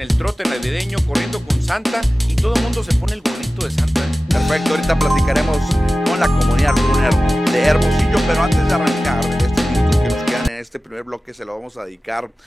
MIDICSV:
0, 0, Header, 1, 6, 480
1, 0, Start_track
1, 0, Key_signature, -4, "minor"
1, 0, Tempo, 350877
1, 135, Time_signature, 4, 2, 24, 8
1, 14330, End_track
2, 0, Start_track
2, 0, Title_t, "Synth bell"
2, 0, Program_c, 0, 98
2, 6851, Note_on_c, 0, 84, 82
2, 6935, Note_off_c, 0, 84, 0
2, 6981, Note_on_c, 0, 84, 73
2, 7054, Note_off_c, 0, 84, 0
2, 8533, Note_on_c, 0, 87, 88
2, 8826, Note_off_c, 0, 87, 0
2, 9141, Note_on_c, 0, 84, 87
2, 9811, Note_off_c, 0, 84, 0
2, 14330, End_track
3, 0, Start_track
3, 0, Title_t, "Tine electric piano"
3, 0, Program_c, 1, 4
3, 5857, Note_on_c, 1, 53, 76
3, 5881, Note_on_c, 1, 63, 73
3, 5904, Note_on_c, 1, 68, 71
3, 5929, Note_on_c, 1, 79, 85
3, 6125, Control_c, 1, 64, 127
3, 6802, Note_off_c, 1, 53, 0
3, 6818, Note_on_c, 1, 53, 75
3, 6822, Note_off_c, 1, 63, 0
3, 6833, Note_off_c, 1, 68, 0
3, 6840, Note_on_c, 1, 63, 68
3, 6845, Note_off_c, 1, 79, 0
3, 6865, Note_on_c, 1, 68, 65
3, 6889, Note_on_c, 1, 79, 78
3, 7761, Note_off_c, 1, 53, 0
3, 7777, Note_on_c, 1, 53, 81
3, 7781, Note_off_c, 1, 63, 0
3, 7793, Note_off_c, 1, 68, 0
3, 7801, Note_on_c, 1, 63, 73
3, 7805, Note_off_c, 1, 79, 0
3, 7825, Note_on_c, 1, 68, 75
3, 7849, Note_on_c, 1, 79, 90
3, 9450, Note_off_c, 1, 53, 0
3, 9461, Note_off_c, 1, 63, 0
3, 9473, Note_off_c, 1, 68, 0
3, 9477, Note_on_c, 1, 53, 79
3, 9486, Note_off_c, 1, 79, 0
3, 9489, Note_on_c, 1, 63, 67
3, 9501, Note_on_c, 1, 68, 71
3, 9512, Note_on_c, 1, 79, 82
3, 9682, Note_off_c, 1, 53, 0
3, 9698, Note_on_c, 1, 53, 82
3, 9706, Note_off_c, 1, 63, 0
3, 9711, Note_off_c, 1, 68, 0
3, 9717, Note_off_c, 1, 79, 0
3, 9723, Note_on_c, 1, 63, 74
3, 9745, Note_on_c, 1, 68, 72
3, 9769, Note_on_c, 1, 79, 88
3, 10645, Note_off_c, 1, 53, 0
3, 10661, Note_on_c, 1, 53, 75
3, 10662, Note_off_c, 1, 63, 0
3, 10674, Note_off_c, 1, 68, 0
3, 10685, Note_on_c, 1, 63, 69
3, 10686, Note_off_c, 1, 79, 0
3, 10708, Note_on_c, 1, 68, 69
3, 10731, Note_on_c, 1, 79, 84
3, 11603, Note_off_c, 1, 53, 0
3, 11619, Note_on_c, 1, 53, 82
3, 11623, Note_off_c, 1, 63, 0
3, 11635, Note_off_c, 1, 68, 0
3, 11644, Note_on_c, 1, 63, 74
3, 11647, Note_off_c, 1, 79, 0
3, 11668, Note_on_c, 1, 68, 76
3, 11692, Note_on_c, 1, 79, 92
3, 13291, Note_off_c, 1, 53, 0
3, 13303, Note_off_c, 1, 63, 0
3, 13315, Note_off_c, 1, 68, 0
3, 13317, Note_on_c, 1, 53, 71
3, 13327, Note_off_c, 1, 79, 0
3, 13329, Note_on_c, 1, 63, 63
3, 13341, Note_on_c, 1, 68, 62
3, 13352, Note_on_c, 1, 79, 78
3, 13445, Note_off_c, 1, 53, 0
3, 13451, Note_off_c, 1, 63, 0
3, 13457, Note_off_c, 1, 68, 0
3, 13463, Note_off_c, 1, 79, 0
3, 13540, Note_on_c, 1, 58, 76
3, 13565, Note_on_c, 1, 68, 73
3, 13588, Note_on_c, 1, 72, 72
3, 13595, Control_c, 1, 64, 0
3, 13612, Note_on_c, 1, 75, 88
3, 13868, Control_c, 1, 64, 127
3, 14330, Note_off_c, 1, 58, 0
3, 14330, Note_off_c, 1, 68, 0
3, 14330, Note_off_c, 1, 72, 0
3, 14330, Note_off_c, 1, 75, 0
3, 14330, End_track
4, 0, Start_track
4, 0, Title_t, "Analog synth pad"
4, 0, Program_c, 2, 89
4, 5892, Note_on_c, 2, 68, 86
4, 5894, Note_on_c, 2, 63, 71
4, 13519, Note_off_c, 2, 68, 0
4, 13520, Note_off_c, 2, 63, 0
4, 13575, Note_on_c, 2, 51, 78
4, 13575, Note_on_c, 2, 60, 70
4, 13575, Note_on_c, 2, 68, 82
4, 14330, Note_off_c, 2, 51, 0
4, 14330, Note_off_c, 2, 60, 0
4, 14330, Note_off_c, 2, 68, 0
4, 14330, End_track
5, 0, Start_track
5, 0, Title_t, "Upright bass"
5, 0, Program_c, 3, 32
5, 136, Note_on_c, 3, 34, 95
5, 353, Note_off_c, 3, 34, 0
5, 856, Note_on_c, 3, 34, 86
5, 1923, Note_off_c, 3, 34, 0
5, 2054, Note_on_c, 3, 34, 98
5, 2273, Note_off_c, 3, 34, 0
5, 2776, Note_on_c, 3, 34, 92
5, 3843, Note_off_c, 3, 34, 0
5, 3975, Note_on_c, 3, 34, 94
5, 4193, Note_off_c, 3, 34, 0
5, 4696, Note_on_c, 3, 34, 86
5, 4928, Note_off_c, 3, 34, 0
5, 4936, Note_on_c, 3, 39, 82
5, 5763, Note_off_c, 3, 39, 0
5, 5894, Note_on_c, 3, 29, 92
5, 6112, Note_off_c, 3, 29, 0
5, 6613, Note_on_c, 3, 29, 87
5, 7682, Note_off_c, 3, 29, 0
5, 7813, Note_on_c, 3, 29, 96
5, 8032, Note_off_c, 3, 29, 0
5, 8533, Note_on_c, 3, 29, 88
5, 9602, Note_off_c, 3, 29, 0
5, 9733, Note_on_c, 3, 29, 95
5, 9952, Note_off_c, 3, 29, 0
5, 10453, Note_on_c, 3, 29, 95
5, 11522, Note_off_c, 3, 29, 0
5, 11654, Note_on_c, 3, 29, 91
5, 11873, Note_off_c, 3, 29, 0
5, 12376, Note_on_c, 3, 29, 90
5, 13337, Note_on_c, 3, 36, 73
5, 13357, Note_off_c, 3, 29, 0
5, 13465, Note_off_c, 3, 36, 0
5, 13465, Note_on_c, 3, 39, 95
5, 13565, Note_off_c, 3, 39, 0
5, 13574, Note_on_c, 3, 34, 95
5, 13793, Note_off_c, 3, 34, 0
5, 14330, End_track
6, 0, Start_track
6, 0, Title_t, "Drums"
6, 136, Note_on_c, 9, 36, 106
6, 136, Note_on_c, 9, 42, 79
6, 272, Note_off_c, 9, 36, 0
6, 273, Note_off_c, 9, 42, 0
6, 377, Note_on_c, 9, 42, 60
6, 514, Note_off_c, 9, 42, 0
6, 616, Note_on_c, 9, 38, 105
6, 616, Note_on_c, 9, 42, 86
6, 745, Note_off_c, 9, 42, 0
6, 745, Note_on_c, 9, 42, 32
6, 753, Note_off_c, 9, 38, 0
6, 857, Note_off_c, 9, 42, 0
6, 857, Note_on_c, 9, 42, 61
6, 994, Note_off_c, 9, 42, 0
6, 1098, Note_on_c, 9, 42, 84
6, 1224, Note_off_c, 9, 42, 0
6, 1224, Note_on_c, 9, 42, 35
6, 1335, Note_on_c, 9, 36, 91
6, 1338, Note_off_c, 9, 42, 0
6, 1338, Note_on_c, 9, 42, 59
6, 1472, Note_off_c, 9, 36, 0
6, 1475, Note_off_c, 9, 42, 0
6, 1577, Note_on_c, 9, 38, 109
6, 1577, Note_on_c, 9, 42, 84
6, 1714, Note_off_c, 9, 38, 0
6, 1714, Note_off_c, 9, 42, 0
6, 1818, Note_on_c, 9, 42, 60
6, 1954, Note_off_c, 9, 42, 0
6, 2054, Note_on_c, 9, 36, 106
6, 2057, Note_on_c, 9, 42, 86
6, 2191, Note_off_c, 9, 36, 0
6, 2194, Note_off_c, 9, 42, 0
6, 2298, Note_on_c, 9, 42, 65
6, 2435, Note_off_c, 9, 42, 0
6, 2536, Note_on_c, 9, 38, 110
6, 2536, Note_on_c, 9, 42, 88
6, 2664, Note_off_c, 9, 42, 0
6, 2664, Note_on_c, 9, 42, 35
6, 2672, Note_off_c, 9, 38, 0
6, 2775, Note_off_c, 9, 42, 0
6, 2775, Note_on_c, 9, 42, 69
6, 2912, Note_off_c, 9, 42, 0
6, 3013, Note_on_c, 9, 42, 87
6, 3143, Note_off_c, 9, 42, 0
6, 3143, Note_on_c, 9, 42, 34
6, 3254, Note_off_c, 9, 42, 0
6, 3254, Note_on_c, 9, 36, 91
6, 3254, Note_on_c, 9, 42, 62
6, 3391, Note_off_c, 9, 36, 0
6, 3391, Note_off_c, 9, 42, 0
6, 3495, Note_on_c, 9, 38, 111
6, 3495, Note_on_c, 9, 42, 94
6, 3632, Note_off_c, 9, 38, 0
6, 3632, Note_off_c, 9, 42, 0
6, 3736, Note_on_c, 9, 42, 63
6, 3873, Note_off_c, 9, 42, 0
6, 3974, Note_on_c, 9, 36, 108
6, 3976, Note_on_c, 9, 42, 85
6, 4111, Note_off_c, 9, 36, 0
6, 4112, Note_off_c, 9, 42, 0
6, 4216, Note_on_c, 9, 42, 66
6, 4353, Note_off_c, 9, 42, 0
6, 4454, Note_on_c, 9, 38, 109
6, 4454, Note_on_c, 9, 42, 92
6, 4583, Note_off_c, 9, 42, 0
6, 4583, Note_on_c, 9, 42, 35
6, 4591, Note_off_c, 9, 38, 0
6, 4694, Note_off_c, 9, 42, 0
6, 4694, Note_on_c, 9, 42, 67
6, 4831, Note_off_c, 9, 42, 0
6, 4935, Note_on_c, 9, 42, 93
6, 5061, Note_off_c, 9, 42, 0
6, 5061, Note_on_c, 9, 42, 36
6, 5173, Note_on_c, 9, 36, 95
6, 5174, Note_off_c, 9, 42, 0
6, 5174, Note_on_c, 9, 42, 63
6, 5303, Note_off_c, 9, 42, 0
6, 5303, Note_on_c, 9, 42, 34
6, 5310, Note_off_c, 9, 36, 0
6, 5413, Note_off_c, 9, 42, 0
6, 5413, Note_on_c, 9, 38, 111
6, 5413, Note_on_c, 9, 42, 95
6, 5550, Note_off_c, 9, 38, 0
6, 5550, Note_off_c, 9, 42, 0
6, 5653, Note_on_c, 9, 42, 62
6, 5790, Note_off_c, 9, 42, 0
6, 5893, Note_on_c, 9, 36, 111
6, 5894, Note_on_c, 9, 42, 89
6, 5894, Note_on_c, 9, 49, 68
6, 6030, Note_off_c, 9, 36, 0
6, 6031, Note_off_c, 9, 42, 0
6, 6031, Note_off_c, 9, 49, 0
6, 6134, Note_on_c, 9, 42, 67
6, 6271, Note_off_c, 9, 42, 0
6, 6373, Note_on_c, 9, 38, 109
6, 6373, Note_on_c, 9, 42, 93
6, 6501, Note_off_c, 9, 42, 0
6, 6501, Note_on_c, 9, 42, 35
6, 6510, Note_off_c, 9, 38, 0
6, 6612, Note_off_c, 9, 42, 0
6, 6612, Note_on_c, 9, 42, 66
6, 6749, Note_off_c, 9, 42, 0
6, 6852, Note_on_c, 9, 42, 91
6, 6979, Note_off_c, 9, 42, 0
6, 6979, Note_on_c, 9, 42, 35
6, 7093, Note_off_c, 9, 42, 0
6, 7093, Note_on_c, 9, 36, 100
6, 7093, Note_on_c, 9, 42, 61
6, 7230, Note_off_c, 9, 36, 0
6, 7230, Note_off_c, 9, 42, 0
6, 7332, Note_on_c, 9, 38, 115
6, 7332, Note_on_c, 9, 42, 95
6, 7469, Note_off_c, 9, 38, 0
6, 7469, Note_off_c, 9, 42, 0
6, 7574, Note_on_c, 9, 42, 65
6, 7711, Note_off_c, 9, 42, 0
6, 7813, Note_on_c, 9, 36, 120
6, 7813, Note_on_c, 9, 42, 84
6, 7950, Note_off_c, 9, 36, 0
6, 7950, Note_off_c, 9, 42, 0
6, 8052, Note_on_c, 9, 42, 63
6, 8189, Note_off_c, 9, 42, 0
6, 8294, Note_on_c, 9, 38, 117
6, 8294, Note_on_c, 9, 42, 91
6, 8423, Note_off_c, 9, 42, 0
6, 8423, Note_on_c, 9, 42, 35
6, 8431, Note_off_c, 9, 38, 0
6, 8536, Note_off_c, 9, 42, 0
6, 8536, Note_on_c, 9, 42, 63
6, 8672, Note_off_c, 9, 42, 0
6, 8774, Note_on_c, 9, 42, 86
6, 8903, Note_off_c, 9, 42, 0
6, 8903, Note_on_c, 9, 42, 36
6, 9014, Note_off_c, 9, 42, 0
6, 9014, Note_on_c, 9, 36, 104
6, 9014, Note_on_c, 9, 42, 59
6, 9150, Note_off_c, 9, 36, 0
6, 9151, Note_off_c, 9, 42, 0
6, 9255, Note_on_c, 9, 38, 120
6, 9255, Note_on_c, 9, 42, 88
6, 9391, Note_off_c, 9, 38, 0
6, 9391, Note_off_c, 9, 42, 0
6, 9495, Note_on_c, 9, 42, 64
6, 9632, Note_off_c, 9, 42, 0
6, 9733, Note_on_c, 9, 36, 121
6, 9736, Note_on_c, 9, 42, 83
6, 9870, Note_off_c, 9, 36, 0
6, 9873, Note_off_c, 9, 42, 0
6, 9976, Note_on_c, 9, 42, 61
6, 10113, Note_off_c, 9, 42, 0
6, 10215, Note_on_c, 9, 38, 126
6, 10215, Note_on_c, 9, 42, 91
6, 10343, Note_off_c, 9, 42, 0
6, 10343, Note_on_c, 9, 42, 33
6, 10352, Note_off_c, 9, 38, 0
6, 10456, Note_off_c, 9, 42, 0
6, 10456, Note_on_c, 9, 42, 64
6, 10593, Note_off_c, 9, 42, 0
6, 10696, Note_on_c, 9, 42, 83
6, 10825, Note_off_c, 9, 42, 0
6, 10825, Note_on_c, 9, 42, 34
6, 10934, Note_on_c, 9, 36, 106
6, 10937, Note_off_c, 9, 42, 0
6, 10937, Note_on_c, 9, 42, 60
6, 11070, Note_off_c, 9, 36, 0
6, 11073, Note_off_c, 9, 42, 0
6, 11175, Note_on_c, 9, 38, 124
6, 11175, Note_on_c, 9, 42, 89
6, 11312, Note_off_c, 9, 38, 0
6, 11312, Note_off_c, 9, 42, 0
6, 11416, Note_on_c, 9, 42, 59
6, 11553, Note_off_c, 9, 42, 0
6, 11654, Note_on_c, 9, 36, 117
6, 11655, Note_on_c, 9, 42, 82
6, 11791, Note_off_c, 9, 36, 0
6, 11792, Note_off_c, 9, 42, 0
6, 11895, Note_on_c, 9, 42, 61
6, 12032, Note_off_c, 9, 42, 0
6, 12137, Note_on_c, 9, 38, 119
6, 12137, Note_on_c, 9, 42, 85
6, 12265, Note_off_c, 9, 42, 0
6, 12265, Note_on_c, 9, 42, 31
6, 12274, Note_off_c, 9, 38, 0
6, 12378, Note_off_c, 9, 42, 0
6, 12378, Note_on_c, 9, 42, 64
6, 12514, Note_off_c, 9, 42, 0
6, 12617, Note_on_c, 9, 42, 80
6, 12746, Note_off_c, 9, 42, 0
6, 12746, Note_on_c, 9, 42, 33
6, 12855, Note_on_c, 9, 36, 98
6, 12859, Note_off_c, 9, 42, 0
6, 12859, Note_on_c, 9, 42, 56
6, 12992, Note_off_c, 9, 36, 0
6, 12996, Note_off_c, 9, 42, 0
6, 13097, Note_on_c, 9, 38, 119
6, 13097, Note_on_c, 9, 42, 84
6, 13234, Note_off_c, 9, 38, 0
6, 13234, Note_off_c, 9, 42, 0
6, 13336, Note_on_c, 9, 42, 61
6, 13473, Note_off_c, 9, 42, 0
6, 13575, Note_on_c, 9, 36, 118
6, 13577, Note_on_c, 9, 42, 84
6, 13712, Note_off_c, 9, 36, 0
6, 13714, Note_off_c, 9, 42, 0
6, 13816, Note_on_c, 9, 42, 61
6, 13953, Note_off_c, 9, 42, 0
6, 14057, Note_on_c, 9, 38, 117
6, 14057, Note_on_c, 9, 42, 88
6, 14185, Note_off_c, 9, 42, 0
6, 14185, Note_on_c, 9, 42, 32
6, 14194, Note_off_c, 9, 38, 0
6, 14322, Note_off_c, 9, 42, 0
6, 14330, End_track
0, 0, End_of_file